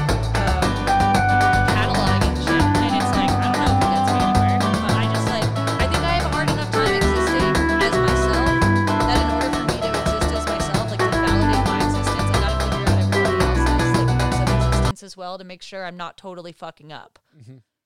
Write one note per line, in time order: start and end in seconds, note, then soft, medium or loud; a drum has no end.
0.09 0.43 A1 loud
0.09 0.60 A2 medium
0.09 0.25 F#3 medium
0.09 0.25 A3 medium
0.09 0.25 D4 medium
0.09 pandeiro medium
0.23 pandeiro soft
0.34 0.51 F#3 medium
0.34 0.51 A3 medium
0.34 0.47 D4 medium
0.34 0.51 D4 medium
0.34 0.47 A4 medium
0.34 0.46 D5 medium
0.34 0.45 F#5 medium
0.34 pandeiro medium
0.46 0.59 D2 medium
0.46 0.61 A4 soft
0.46 0.60 D5 soft
0.46 0.60 F#5 medium
0.46 pandeiro medium
0.62 0.96 G1 medium
0.62 1.13 G2 medium
0.62 0.72 F#3 medium
0.62 0.72 B3 medium
0.62 0.72 D4 medium
0.62 0.86 F#4 medium
0.62 0.87 G4 medium
0.62 0.87 B4 medium
0.62 0.88 D5 medium
0.62 pandeiro medium
0.76 1.25 F#3 medium
0.76 1.25 B3 medium
0.76 1.26 D4 medium
0.76 pandeiro soft
0.87 0.99 F#4 soft
0.87 0.99 G4 medium
0.87 0.99 B4 medium
0.87 1.00 D5 medium
0.87 1.17 G5 medium
0.87 pandeiro medium
1.00 1.12 G2 medium
1.00 1.10 F#4 medium
1.00 1.10 G4 medium
1.00 1.10 B4 medium
1.00 1.11 D5 medium
1.00 pandeiro medium
1.14 1.50 G1 medium
1.14 1.66 D3 medium
1.14 1.69 F#5 medium
1.14 pandeiro medium
1.28 1.65 F#3 medium
1.28 1.65 B3 medium
1.28 1.65 D4 medium
1.28 1.40 G4 soft
1.28 1.41 B4 medium
1.28 1.41 D5 medium
1.28 pandeiro soft
1.41 1.54 F#4 medium
1.41 1.54 G4 medium
1.41 1.53 B4 medium
1.41 1.53 D5 medium
1.41 pandeiro medium
1.53 1.66 G1 medium
1.53 1.68 G4 soft
1.53 1.67 B4 soft
1.53 1.67 D5 medium
1.53 pandeiro medium
1.68 2.03 G1 medium
1.68 2.19 G2 medium
1.68 1.84 F#3 medium
1.68 1.85 B3 medium
1.68 1.85 D4 medium
1.68 1.81 F#4 medium
1.68 1.81 G4 medium
1.68 1.81 B4 medium
1.68 1.81 D5 medium
1.68 pandeiro medium
1.82 1.93 G4 soft
1.82 1.94 B4 soft
1.82 1.94 D5 medium
1.82 pandeiro soft
1.94 2.11 F#3 medium
1.94 2.11 B3 medium
1.94 2.11 D4 medium
1.94 2.05 F#4 medium
1.94 2.06 G4 medium
1.94 2.06 B4 medium
1.94 2.06 D5 medium
1.94 pandeiro medium
2.07 2.19 G2 medium
2.07 2.17 F#4 medium
2.07 2.17 G4 medium
2.07 2.17 B4 medium
2.07 2.17 D5 medium
2.07 pandeiro medium
2.21 2.56 D2 loud
2.21 2.73 D3 medium
2.21 2.45 F#3 medium
2.21 2.45 B3 medium
2.21 2.45 D4 medium
2.21 pandeiro medium
2.35 pandeiro soft
2.47 2.64 F#3 medium
2.47 2.64 B3 medium
2.47 2.65 D4 medium
2.47 2.62 E4 medium
2.47 2.60 F#4 medium
2.47 2.61 G4 medium
2.47 2.60 B4 medium
2.47 2.59 D5 medium
2.47 pandeiro medium
2.60 2.72 G2 medium
2.60 2.88 D4 medium
2.60 2.74 G4 soft
2.60 2.74 B4 soft
2.60 2.73 D5 medium
2.60 pandeiro medium
2.74 3.09 G2 medium
2.74 3.26 G2 medium
2.74 2.84 F#3 medium
2.74 2.84 B3 medium
2.74 2.84 D4 medium
2.74 3.00 F#4 medium
2.74 3.01 G4 medium
2.74 3.01 B4 medium
2.74 3.01 D5 medium
2.74 pandeiro medium
2.89 3.12 F#3 medium
2.89 3.12 B3 medium
2.89 3.00 C4 medium
2.89 3.12 D4 medium
2.89 pandeiro soft
3.00 3.14 B3 medium
3.00 3.12 F#4 soft
3.00 3.13 G4 soft
3.00 3.13 B4 medium
3.00 3.14 D5 medium
3.00 pandeiro medium
3.13 3.37 F#3 medium
3.13 3.26 G3 medium
3.13 3.37 B3 medium
3.13 3.31 C4 medium
3.13 3.37 D4 medium
3.13 3.23 F#4 medium
3.13 3.24 G4 medium
3.13 3.24 B4 medium
3.13 3.24 D5 medium
3.13 pandeiro medium
3.28 3.63 G2 medium
3.28 3.79 D3 medium
3.28 3.54 B3 medium
3.28 pandeiro medium
3.42 3.78 F#3 medium
3.42 3.78 B3 medium
3.42 3.78 D4 medium
3.42 3.54 G4 soft
3.42 3.54 B4 soft
3.42 3.54 D5 soft
3.42 pandeiro soft
3.54 3.69 D4 medium
3.54 3.67 F#4 medium
3.54 3.67 G4 medium
3.54 3.67 B4 medium
3.54 3.66 D5 medium
3.54 pandeiro medium
3.66 3.79 G2 medium
3.66 4.09 C4 medium
3.66 3.81 G4 soft
3.66 3.80 B4 soft
3.66 3.80 D5 soft
3.66 pandeiro medium
3.81 4.32 G2 medium
3.81 4.16 G2 medium
3.81 4.04 E3 medium
3.81 4.04 C4 soft
3.81 4.05 D4 medium
3.81 3.94 E4 medium
3.81 3.94 G4 medium
3.81 3.95 C5 medium
3.81 3.95 D5 medium
3.81 pandeiro medium
3.95 4.08 G4 soft
3.95 4.08 C5 soft
3.95 4.08 D5 soft
3.95 pandeiro soft
4.07 4.30 E3 soft
4.07 4.61 B3 medium
4.07 4.31 C4 medium
4.07 4.31 D4 soft
4.07 4.19 E4 soft
4.07 4.20 G4 soft
4.07 4.20 C5 soft
4.07 4.21 D5 soft
4.07 pandeiro medium
4.20 4.32 G3 medium
4.20 4.30 E4 medium
4.20 4.30 G4 medium
4.20 4.31 C5 medium
4.20 4.31 D5 medium
4.20 pandeiro medium
4.35 4.86 G2 medium
4.35 4.69 G2 medium
4.35 4.58 E3 medium
4.35 4.58 C4 medium
4.35 4.58 D4 medium
4.35 pandeiro medium
4.49 pandeiro soft
4.61 4.77 E3 medium
4.61 5.37 A3 medium
4.61 4.77 C4 soft
4.61 4.77 D4 medium
4.61 4.74 E4 medium
4.61 4.74 G4 medium
4.61 4.73 C5 medium
4.61 4.72 D5 medium
4.61 pandeiro medium
4.74 4.86 E2 medium
4.74 4.88 G4 soft
4.74 4.87 C5 soft
4.74 4.87 D5 medium
4.74 pandeiro medium
4.89 5.23 A2 medium
4.89 5.39 A2 medium
4.89 4.97 E3 medium
4.89 4.97 A3 soft
4.89 4.97 C#4 medium
4.89 5.14 E4 medium
4.89 5.14 A4 medium
4.89 5.15 C#5 medium
4.89 5.15 E5 medium
4.89 pandeiro medium
5.02 5.41 E3 medium
5.02 5.51 A3 medium
5.02 5.52 C#4 medium
5.02 pandeiro soft
5.15 5.26 E4 soft
5.15 5.26 A4 soft
5.15 5.27 C#5 medium
5.15 5.27 E5 soft
5.15 pandeiro medium
5.27 5.39 A3 medium
5.27 5.37 E4 medium
5.27 5.37 A4 medium
5.27 5.37 C#5 medium
5.27 5.37 E5 medium
5.27 pandeiro medium
5.42 5.76 A2 medium
5.42 5.54 E3 medium
5.42 pandeiro medium
5.55 5.78 E3 medium
5.55 5.78 A3 medium
5.55 5.78 C#4 medium
5.55 5.67 A4 soft
5.55 5.68 C#5 soft
5.55 5.68 E5 soft
5.55 pandeiro soft
5.67 5.80 E4 medium
5.67 5.80 A4 medium
5.67 5.79 C#5 medium
5.67 5.78 E5 medium
5.67 pandeiro medium
5.79 5.92 E2 medium
5.79 6.17 F#3 medium
5.79 6.17 A3 medium
5.79 6.17 D4 medium
5.79 5.94 A4 soft
5.79 5.93 C#5 soft
5.79 5.93 E5 soft
5.79 pandeiro medium
5.94 6.29 D2 medium
5.94 6.46 D3 soft
5.94 6.07 D4 medium
5.94 6.08 A4 medium
5.94 6.08 D5 medium
5.94 6.08 F#5 medium
5.94 pandeiro medium
6.08 6.20 A4 soft
6.08 6.21 D5 soft
6.08 6.21 F#5 soft
6.08 pandeiro soft
6.20 6.44 F#3 medium
6.20 6.44 A3 medium
6.20 6.32 D4 soft
6.20 6.44 D4 medium
6.20 6.32 A4 soft
6.20 6.33 D5 soft
6.20 6.33 F#5 soft
6.20 pandeiro medium
6.32 6.45 D3 medium
6.32 6.43 D4 medium
6.32 6.43 A4 medium
6.32 6.43 D5 medium
6.32 6.43 F#5 medium
6.32 pandeiro medium
6.48 6.82 A1 medium
6.48 6.99 A2 medium
6.48 6.71 F#3 medium
6.48 6.71 A3 medium
6.48 6.71 D4 medium
6.48 pandeiro medium
6.61 pandeiro soft
6.73 6.97 F#3 soft
6.73 6.97 A3 medium
6.73 6.86 D4 medium
6.73 6.97 D4 medium
6.73 6.87 A4 medium
6.73 6.88 A4 medium
6.73 6.86 D5 medium
6.73 6.85 F#5 medium
6.73 pandeiro medium
6.86 6.99 D3 medium
6.86 7.17 G4 medium
6.86 7.00 A4 soft
6.86 7.00 D5 soft
6.86 6.99 F#5 medium
6.86 pandeiro medium
7.01 7.36 D2 medium
7.01 7.52 D3 medium
7.01 7.10 G3 medium
7.01 7.11 B3 medium
7.01 7.26 D4 medium
7.01 7.11 E4 medium
7.01 7.26 G4 medium
7.01 7.27 B4 medium
7.01 7.28 E5 medium
7.01 pandeiro medium
7.15 7.38 G3 medium
7.15 7.38 B3 medium
7.15 7.38 E4 medium
7.15 7.27 F#4 medium
7.15 pandeiro soft
7.27 7.38 D4 soft
7.27 7.39 E4 medium
7.27 7.39 G4 medium
7.27 7.39 B4 medium
7.27 7.39 E5 medium
7.27 pandeiro medium
7.39 7.52 D3 medium
7.39 7.63 G3 medium
7.39 7.63 B3 medium
7.39 7.49 D4 medium
7.39 7.63 E4 medium
7.39 7.56 F#4 medium
7.39 7.50 G4 medium
7.39 7.50 B4 medium
7.39 7.50 E5 medium
7.39 pandeiro medium
7.54 7.89 D2 medium
7.54 8.06 D3 medium
7.54 7.80 E4 medium
7.54 pandeiro medium
7.69 8.04 G3 medium
7.69 8.04 B3 medium
7.69 8.05 E4 medium
7.69 7.80 G4 soft
7.69 7.80 B4 soft
7.69 7.81 E5 medium
7.69 pandeiro soft
7.80 7.93 D4 medium
7.80 7.87 G4 medium
7.80 7.93 G4 medium
7.80 7.92 B4 medium
7.80 7.91 E5 medium
7.80 pandeiro medium
7.92 8.05 B1 medium
7.92 8.35 F#4 medium
7.92 8.07 G4 soft
7.92 8.06 B4 soft
7.92 8.06 E5 soft
7.92 pandeiro medium
8.08 8.42 C2 medium
8.08 8.59 C3 soft
8.08 8.57 G3 soft
8.08 8.57 B3 soft
8.08 8.20 E4 medium
8.08 8.58 E4 medium
8.08 8.21 B4 medium
8.08 8.20 C5 medium
8.08 8.20 E5 medium
8.08 pandeiro medium
8.22 8.33 B4 soft
8.22 8.33 C5 soft
8.22 8.34 E5 soft
8.22 pandeiro soft
8.33 8.45 E4 soft
8.33 8.87 E4 medium
8.33 8.46 B4 medium
8.33 8.46 C5 soft
8.33 8.47 E5 medium
8.33 pandeiro medium
8.46 8.59 C3 medium
8.46 8.56 E4 medium
8.46 8.57 B4 medium
8.46 8.56 C5 medium
8.46 8.57 E5 medium
8.46 pandeiro medium
8.61 8.95 G2 medium
8.61 9.12 G2 medium
8.61 8.77 G3 medium
8.61 8.77 B3 medium
8.61 8.78 E4 medium
8.61 pandeiro medium
8.76 pandeiro soft
8.87 9.05 G3 medium
8.87 9.05 B3 soft
8.87 9.63 D4 medium
8.87 9.00 E4 medium
8.87 9.05 E4 medium
8.87 8.99 B4 medium
8.87 9.00 C5 medium
8.87 8.98 E5 medium
8.87 pandeiro medium
8.99 9.12 A1 medium
8.99 9.13 B4 soft
8.99 9.13 C5 soft
8.99 9.12 E5 medium
8.99 pandeiro medium
9.14 9.49 D2 medium
9.14 9.65 D3 medium
9.14 9.23 F#3 soft
9.14 9.23 A3 medium
9.14 9.23 E4 medium
9.14 9.39 F#4 medium
9.14 9.40 A4 medium
9.14 9.40 D5 medium
9.14 9.41 E5 medium
9.14 pandeiro medium
9.29 9.77 F#3 medium
9.29 9.78 A3 medium
9.29 9.78 E4 medium
9.29 pandeiro soft
9.40 9.52 F#4 medium
9.40 9.52 A4 medium
9.40 9.52 D5 medium
9.40 9.53 E5 medium
9.40 pandeiro medium
9.53 9.65 D3 medium
9.53 9.63 F#4 medium
9.53 9.63 A4 medium
9.53 9.63 D5 medium
9.53 9.63 E5 medium
9.53 pandeiro medium
9.68 10.02 D2 medium
9.68 10.19 A2 medium
9.68 pandeiro medium
9.81 10.17 F#3 medium
9.81 10.18 A3 medium
9.81 10.18 E4 medium
9.81 9.93 A4 soft
9.81 9.93 D5 soft
9.81 9.93 E5 medium
9.81 pandeiro soft
9.93 10.06 F#4 medium
9.93 10.06 A4 medium
9.93 10.05 D5 medium
9.93 10.05 E5 medium
9.93 pandeiro medium
10.06 10.18 D2 medium
10.06 10.20 A4 soft
10.06 10.19 D5 soft
10.06 10.19 E5 medium
10.06 pandeiro medium
10.20 10.55 D2 medium
10.20 10.72 D3 soft
10.20 10.37 F#3 medium
10.20 10.37 A3 soft
10.20 10.37 E4 medium
10.20 10.33 F#4 medium
10.20 10.33 A4 medium
10.20 10.34 D5 medium
10.20 10.33 E5 medium
10.20 pandeiro medium
10.34 10.46 A4 soft
10.34 10.47 D5 soft
10.34 10.47 E5 soft
10.34 pandeiro soft
10.47 10.70 F#3 soft
10.47 10.70 A3 soft
10.47 10.70 E4 medium
10.47 10.58 F#4 soft
10.47 10.58 A4 soft
10.47 10.59 D5 soft
10.47 10.59 E5 soft
10.47 pandeiro medium
10.59 10.71 D3 medium
10.59 10.69 F#4 medium
10.59 10.69 A4 medium
10.59 10.69 D5 medium
10.59 10.70 E5 medium
10.59 pandeiro medium
10.74 11.08 A1 medium
10.74 11.25 A2 medium
10.74 10.90 F#3 soft
10.74 10.91 A3 medium
10.74 10.91 E4 medium
10.74 pandeiro medium
10.88 pandeiro soft
10.99 11.16 F#3 medium
10.99 11.17 A3 medium
10.99 11.17 E4 medium
10.99 11.12 F#4 medium
10.99 11.06 F#4 medium
10.99 11.13 A4 medium
10.99 11.12 D5 medium
10.99 11.11 E5 medium
10.99 pandeiro medium
11.12 11.24 A1 medium
11.12 11.44 E4 medium
11.12 11.26 A4 soft
11.12 11.26 D5 soft
11.12 11.25 E5 soft
11.12 pandeiro medium
11.27 11.61 G1 medium
11.27 11.78 G3 medium
11.27 11.37 B3 soft
11.27 11.37 D4 medium
11.27 11.51 G4 medium
11.27 11.52 A4 medium
11.27 11.37 A4 medium
11.27 11.52 B4 medium
11.27 11.53 D5 medium
11.27 pandeiro medium
11.41 11.64 B3 medium
11.41 11.53 D4 medium
11.41 11.64 D4 medium
11.41 11.64 A4 medium
11.41 pandeiro soft
11.52 11.60 C4 medium
11.52 11.65 G4 soft
11.52 11.65 A4 medium
11.52 11.66 B4 medium
11.52 11.66 D5 medium
11.52 pandeiro medium
11.65 11.78 G2 medium
11.65 11.89 B3 medium
11.65 11.92 D4 medium
11.65 11.89 D4 medium
11.65 11.76 G4 medium
11.65 11.76 A4 medium
11.65 11.90 A4 medium
11.65 11.76 B4 medium
11.65 11.76 D5 medium
11.65 pandeiro medium
11.80 12.15 G1 medium
11.80 12.32 D3 medium
11.80 pandeiro medium
11.94 12.30 B3 medium
11.94 12.30 D4 medium
11.94 12.06 A4 soft
11.94 12.31 A4 medium
11.94 12.06 B4 soft
11.94 12.06 D5 medium
11.94 pandeiro soft
12.06 12.19 G4 medium
12.06 12.19 A4 medium
12.06 12.18 B4 medium
12.06 12.17 D5 medium
12.06 pandeiro medium
12.18 12.31 G1 medium
12.18 12.33 A4 soft
12.18 12.32 B4 soft
12.18 12.32 D5 soft
12.18 pandeiro medium
12.34 12.68 C2 medium
12.34 12.85 C3 soft
12.34 12.83 G3 soft
12.34 12.83 C4 soft
12.34 12.46 E4 medium
12.34 12.84 E4 medium
12.34 12.46 G4 medium
12.34 12.46 C5 medium
12.34 12.46 E5 medium
12.34 pandeiro medium
12.47 12.59 G4 soft
12.47 12.59 C5 soft
12.47 12.60 E5 soft
12.47 pandeiro soft
12.60 12.71 E4 soft
12.60 12.71 G4 soft
12.60 12.71 C5 medium
12.60 12.72 E5 medium
12.60 pandeiro medium
12.72 12.84 C3 medium
12.72 12.82 E4 medium
12.72 12.82 G4 medium
12.72 12.82 C5 medium
12.72 12.82 E5 medium
12.72 pandeiro medium
12.87 13.21 G2 medium
12.87 13.38 G2 medium
12.87 13.03 G3 soft
12.87 13.03 C4 medium
12.87 13.04 E4 medium
12.87 pandeiro medium
13.01 pandeiro soft
13.12 13.38 G3 medium
13.12 13.38 C4 soft
13.12 13.25 E4 medium
13.12 13.38 E4 medium
13.12 13.25 G4 medium
13.12 13.26 G4 medium
13.12 13.24 C5 medium
13.12 13.23 E5 medium
13.12 pandeiro medium
13.25 13.37 F#2 medium
13.25 13.57 F#4 medium
13.25 13.39 G4 soft
13.25 13.39 C5 soft
13.25 13.38 E5 soft
13.25 pandeiro medium
13.40 13.75 B1 medium
13.40 13.91 B2 medium
13.40 13.50 F#3 medium
13.40 13.50 B3 medium
13.40 13.65 D4 medium
13.40 13.50 D4 medium
13.40 13.65 B4 medium
13.40 13.66 D5 medium
13.40 13.67 F#5 medium
13.40 pandeiro medium
13.55 14.03 F#3 medium
13.55 14.03 B3 medium
13.55 14.04 D4 medium
13.55 13.68 E4 medium
13.55 pandeiro soft
13.66 13.77 D4 soft
13.66 13.78 D4 medium
13.66 13.78 B4 medium
13.66 13.78 D5 medium
13.66 13.78 F#5 medium
13.66 pandeiro medium
13.78 13.91 B2 medium
13.78 13.88 D4 medium
13.78 14.04 E4 medium
13.78 13.89 B4 medium
13.78 13.89 D5 medium
13.78 13.89 F#5 medium
13.78 pandeiro medium
13.94 14.28 B1 medium
13.94 14.44 F#2 medium
13.94 pandeiro medium
14.08 14.43 F#3 medium
14.08 14.43 B3 medium
14.08 14.44 D4 medium
14.08 14.19 B4 soft
14.08 14.19 D5 soft
14.08 14.20 F#5 soft
14.08 pandeiro soft
14.19 14.32 D4 medium
14.19 14.32 B4 medium
14.19 14.32 D5 medium
14.19 14.31 F#5 medium
14.19 pandeiro medium
14.32 14.44 B1 medium
14.32 14.46 B4 soft
14.32 14.45 D5 soft
14.32 14.45 F#5 soft
14.32 pandeiro medium
14.47 14.81 B1 medium
14.47 14.91 B2 medium
14.47 14.63 G3 medium
14.47 14.59 D4 medium
14.47 14.63 D4 soft
14.47 14.63 E4 soft
14.47 14.60 G4 medium
14.47 14.60 B4 medium
14.47 14.60 E5 medium
14.47 pandeiro medium
14.61 14.72 G4 soft
14.61 14.72 B4 soft
14.61 14.73 E5 soft
14.61 pandeiro soft
14.72 14.89 G3 medium
14.72 14.84 D4 soft
14.72 14.89 D4 medium
14.72 14.89 E4 medium
14.72 14.84 G4 medium
14.72 14.84 B4 medium
14.72 14.85 E5 soft
14.72 pandeiro medium
14.85 14.91 B2 medium
14.85 14.91 D4 medium
14.85 14.91 G4 medium
14.85 14.91 B4 medium
14.85 14.91 E5 medium
14.85 pandeiro medium